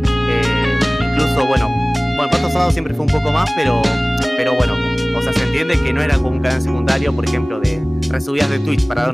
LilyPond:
<<
  \new Staff \with { instrumentName = "Lead electric guitar" } { \time 4/4 \key bes \minor \tempo 4 = 79 aes'8 bes'16 des''16 ees''16 f''8 aes''8. f''4 r8 | f''8 aes''8 f''8 ees''8 bes'2 | r1 | }
  \new Staff \with { instrumentName = "Tine electric piano" } { \time 4/4 \key bes \minor <c' des' aes'>8. <c' des' aes'>8. <c' des' aes'>4. <c' des' aes'>4~ | <c' des' aes'>8. <c' des' aes'>8. <c' des' aes'>8 <c' des' aes'>4. <c' des' aes'>8 | <des' f' ges'>8. <des' f' ges'>8. <des' f' ges'>4. <des' f' ges'>4 | }
  \new Staff \with { instrumentName = "Fretless electric bass" } { \clef bass \time 4/4 \key bes \minor bes,,4~ bes,,16 bes,,8 r16 bes,16 bes,,8 r16 ees,8 r16 bes,16 | aes,,8 r16 bes,,16 bes,,8 r8 bes,,4 bes,,16 r16 ees,8 | ees,4~ ees,16 ees,8 r16 ees16 ees,8 r16 aes,8 r16 ees16 | }
  \new DrumStaff \with { instrumentName = "Drums" } \drummode { \time 4/4 <hh bd>8 hh8 <hh sn>8 hh8 <hh bd>8 hh8 <hh sn>8 <hh bd>8 | <hh bd>8 hh8 <hh sn>8 hh8 <hh bd>8 hh8 <hh sn>8 <hh bd>8 | <hh bd>8 hh8 <hh sn>8 hh8 <hh bd>8 hh8 <hh sn>8 <hh bd>8 | }
>>